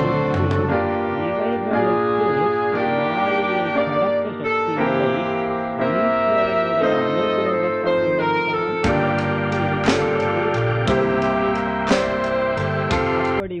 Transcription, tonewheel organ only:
0, 0, Header, 1, 2, 480
1, 0, Start_track
1, 0, Tempo, 678733
1, 489, Time_signature, 6, 3, 24, 8
1, 9477, End_track
2, 0, Start_track
2, 0, Title_t, "Tonewheel organ"
2, 0, Program_c, 0, 16
2, 0, Note_on_c, 0, 54, 66
2, 0, Note_on_c, 0, 60, 70
2, 0, Note_on_c, 0, 62, 64
2, 0, Note_on_c, 0, 69, 72
2, 473, Note_off_c, 0, 60, 0
2, 482, Note_off_c, 0, 62, 0
2, 482, Note_off_c, 0, 69, 0
2, 483, Note_off_c, 0, 54, 0
2, 6243, Note_on_c, 0, 74, 73
2, 6246, Note_on_c, 0, 67, 77
2, 6248, Note_on_c, 0, 79, 83
2, 6251, Note_on_c, 0, 77, 72
2, 7671, Note_off_c, 0, 74, 0
2, 7675, Note_off_c, 0, 77, 0
2, 7681, Note_on_c, 0, 72, 72
2, 7685, Note_on_c, 0, 76, 69
2, 9097, Note_off_c, 0, 67, 0
2, 9098, Note_off_c, 0, 79, 0
2, 9111, Note_off_c, 0, 76, 0
2, 9124, Note_on_c, 0, 77, 79
2, 9125, Note_on_c, 0, 69, 88
2, 9133, Note_on_c, 0, 84, 86
2, 9477, Note_off_c, 0, 69, 0
2, 9477, Note_off_c, 0, 72, 0
2, 9477, Note_off_c, 0, 77, 0
2, 9477, Note_off_c, 0, 84, 0
2, 9477, End_track
0, 0, End_of_file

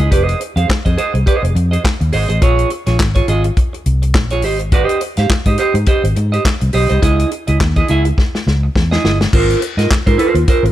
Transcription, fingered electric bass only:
0, 0, Header, 1, 3, 480
1, 0, Start_track
1, 0, Key_signature, -4, "major"
1, 0, Tempo, 575264
1, 100, Time_signature, 4, 2, 24, 8
1, 8943, End_track
2, 0, Start_track
2, 0, Title_t, "Fingered electric bass"
2, 0, Program_c, 0, 33
2, 467, Note_on_c, 0, 41, 87
2, 547, Note_off_c, 0, 41, 0
2, 716, Note_on_c, 0, 41, 87
2, 792, Note_off_c, 0, 41, 0
2, 950, Note_on_c, 0, 36, 78
2, 1029, Note_off_c, 0, 36, 0
2, 1190, Note_on_c, 0, 29, 89
2, 1269, Note_off_c, 0, 29, 0
2, 1294, Note_on_c, 0, 41, 87
2, 1471, Note_off_c, 0, 41, 0
2, 1675, Note_on_c, 0, 39, 88
2, 1752, Note_off_c, 0, 39, 0
2, 1777, Note_on_c, 0, 32, 88
2, 1876, Note_off_c, 0, 32, 0
2, 1909, Note_on_c, 0, 33, 82
2, 1988, Note_off_c, 0, 33, 0
2, 2020, Note_on_c, 0, 34, 86
2, 2195, Note_off_c, 0, 34, 0
2, 2394, Note_on_c, 0, 34, 82
2, 2498, Note_off_c, 0, 34, 0
2, 2498, Note_on_c, 0, 32, 94
2, 2674, Note_off_c, 0, 32, 0
2, 2738, Note_on_c, 0, 32, 90
2, 2914, Note_off_c, 0, 32, 0
2, 3221, Note_on_c, 0, 36, 82
2, 3457, Note_off_c, 0, 36, 0
2, 3457, Note_on_c, 0, 34, 99
2, 3700, Note_off_c, 0, 34, 0
2, 3700, Note_on_c, 0, 32, 110
2, 4051, Note_off_c, 0, 32, 0
2, 4319, Note_on_c, 0, 44, 81
2, 4395, Note_off_c, 0, 44, 0
2, 4556, Note_on_c, 0, 44, 92
2, 4633, Note_off_c, 0, 44, 0
2, 4791, Note_on_c, 0, 44, 94
2, 4870, Note_off_c, 0, 44, 0
2, 5037, Note_on_c, 0, 32, 96
2, 5114, Note_off_c, 0, 32, 0
2, 5143, Note_on_c, 0, 44, 98
2, 5318, Note_off_c, 0, 44, 0
2, 5522, Note_on_c, 0, 36, 80
2, 5597, Note_off_c, 0, 36, 0
2, 5624, Note_on_c, 0, 35, 88
2, 5721, Note_off_c, 0, 35, 0
2, 5761, Note_on_c, 0, 36, 83
2, 5837, Note_off_c, 0, 36, 0
2, 5861, Note_on_c, 0, 37, 106
2, 6037, Note_off_c, 0, 37, 0
2, 6242, Note_on_c, 0, 37, 81
2, 6317, Note_off_c, 0, 37, 0
2, 6345, Note_on_c, 0, 39, 99
2, 6520, Note_off_c, 0, 39, 0
2, 6588, Note_on_c, 0, 37, 91
2, 6761, Note_off_c, 0, 37, 0
2, 7064, Note_on_c, 0, 37, 74
2, 7239, Note_off_c, 0, 37, 0
2, 7304, Note_on_c, 0, 40, 88
2, 7479, Note_off_c, 0, 40, 0
2, 7543, Note_on_c, 0, 31, 89
2, 7719, Note_off_c, 0, 31, 0
2, 7787, Note_on_c, 0, 32, 107
2, 7961, Note_off_c, 0, 32, 0
2, 8154, Note_on_c, 0, 44, 86
2, 8233, Note_off_c, 0, 44, 0
2, 8403, Note_on_c, 0, 44, 109
2, 8478, Note_off_c, 0, 44, 0
2, 8632, Note_on_c, 0, 39, 97
2, 8711, Note_off_c, 0, 39, 0
2, 8869, Note_on_c, 0, 32, 109
2, 8943, Note_off_c, 0, 32, 0
2, 8943, End_track
3, 0, Start_track
3, 0, Title_t, "Muted fingered electric bass strokes"
3, 4421, Note_on_c, 9, 29, 48
3, 4504, Note_off_c, 9, 29, 0
3, 8943, End_track
0, 0, End_of_file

